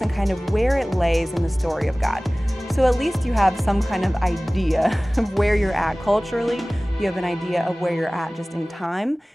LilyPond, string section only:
\new Staff \with { instrumentName = "String section" } { \time 4/4 \key e \minor \tempo 4 = 135 << { <d d' fis'>1 | <a e' c''>1~ | <a e' c''>1 | <e e' g' b'>1~ |
<e e' g' b'>1 | } \\ { a'1 | g'1 | fis'1 | r1 |
r1 | } >> }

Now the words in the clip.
and kind of where it lays in the story of God. So at least you have some kind of idea of where you're at culturally. You have an idea of where you're at just in time